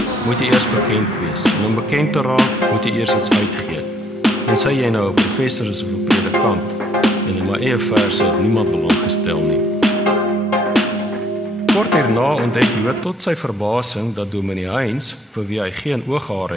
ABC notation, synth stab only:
X:1
M:4/4
L:1/16
Q:"Swing 16ths" 1/4=129
K:Fm
V:1 name="Synth stab"
z6 [A,FGc] z8 z | z6 [A,FGc] z3 [A,FGc] z4 z | z6 [A,FGc] z8 z | z6 [A,FGc] z4 [A,FGc] z4 |
z6 [A,FGc] z8 z | z6 [A,FGc] z3 [A,FGc] z4 z | z6 [A,FGc] z8 z |]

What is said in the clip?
moet jy eers bekend wees. En om bekend te raak, moet jy eers iets uitgee. Tensy jy nou 'n professor is of 'n predikant en in my eie verse het niemand belang gestel nie. Kort hierna ontdek Jood tot sy verbasing dat Dominee Heinz, vir wie hy geen ooghare